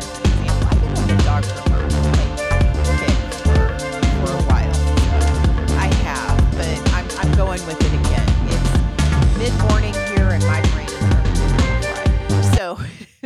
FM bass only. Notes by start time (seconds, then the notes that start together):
0.48 G1
1.09 G2
2.51 F1
4.50 D2
6.29 F1
8.04 D#1
8.18 D2
8.99 D2
9.12 D2
9.59 G1
10.17 G2
11.11 G1
11.59 A#1